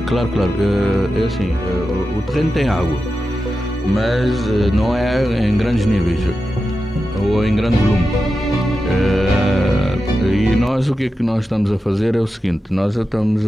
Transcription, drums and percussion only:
1.50 taiko
2.67 taiko
4.62 taiko
6.18 taiko
6.57 taiko low-mid
6.96 taiko mid
7.35 taiko low
7.73 taiko
9.29 taiko

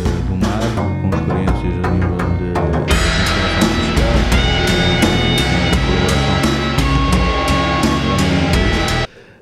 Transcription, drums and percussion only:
0.05 kick, snare
0.42 snare
0.59 snare
0.77 high tom
1.12 high tom
1.30 mid tom
1.47 kick, mid tom
1.84 mid tom
2.01 mid tom
2.19 mid tom
2.55 floor tom
2.73 floor tom
2.91 kick, crash
3.26 ride
3.61 snare, ride
3.97 kick, ride
4.14 kick, snare
4.32 kick, ride
4.67 ride
5.02 snare, ride
5.38 ride
5.73 kick, ride
6.08 ride
6.43 snare, ride
6.78 kick, ride
6.95 kick
7.12 kick, ride
7.48 ride
7.83 snare, ride
8.18 ride
8.53 kick, ride
8.71 snare
8.88 ride

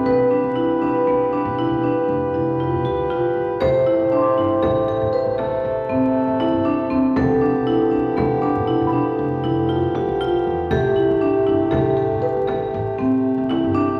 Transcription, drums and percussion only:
3.62 frame drum
4.63 frame drum
5.39 frame drum
6.40 frame drum
6.91 frame drum
7.16 frame drum
8.18 frame drum
9.95 frame drum
10.45 frame drum
10.71 frame drum
11.72 frame drum
12.48 frame drum
13.51 frame drum

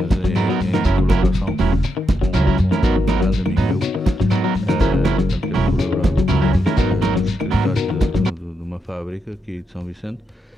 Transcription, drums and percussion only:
0.10 kick, snare, closed hi-hat, high conga, shekere
0.24 kick, snare
0.35 closed hi-hat, claves, shekere
0.49 snare
0.61 snare, open hi-hat, shekere
0.73 snare, closed hi-hat, high conga, claves
0.84 kick, closed hi-hat, shekere
0.98 high conga
1.09 kick, snare, closed hi-hat, high conga, claves, shekere
1.23 kick, snare
1.34 snare, closed hi-hat, high conga, shekere
1.47 high conga, claves
1.58 open hi-hat, high conga, shekere
1.83 closed hi-hat, high conga, claves, shekere
2.08 kick, snare, closed hi-hat, high conga, shekere
2.22 kick, snare
2.33 closed hi-hat, claves, shekere
2.47 kick
2.58 closed hi-hat, shekere
2.72 snare, high conga, claves
2.83 kick, closed hi-hat, high conga, shekere
3.07 snare, closed hi-hat, high conga, claves, shekere
3.21 snare
3.32 closed hi-hat, high conga, shekere
3.46 high conga, claves
3.57 open hi-hat, high conga, shekere
3.81 closed hi-hat, claves, shekere
4.06 kick, snare, closed hi-hat, high conga, shekere
4.20 kick, snare
4.30 closed hi-hat, claves, shekere
4.55 open hi-hat, shekere
4.68 snare, closed hi-hat, high conga, claves
4.80 kick, closed hi-hat, high conga, shekere
4.94 high conga
5.05 snare, closed hi-hat, high conga, claves, shekere
5.18 snare
5.29 closed hi-hat, high conga, shekere
5.43 high conga, claves
5.54 open hi-hat, shekere
5.79 closed hi-hat, high conga, claves, shekere
6.04 kick, snare, closed hi-hat, high conga, shekere
6.17 kick, snare
6.28 closed hi-hat, claves, shekere
6.53 snare, open hi-hat, shekere
6.66 snare, high conga, claves
6.77 kick, closed hi-hat, high conga, shekere
7.02 snare, closed hi-hat, high conga, claves, shekere
7.16 snare
7.27 closed hi-hat, high conga, shekere
7.40 high conga, claves
7.51 open hi-hat, shekere
7.76 closed hi-hat, claves, shekere
8.01 kick, snare, closed hi-hat, high conga, shekere
8.14 kick, snare
8.25 closed hi-hat, claves, shekere

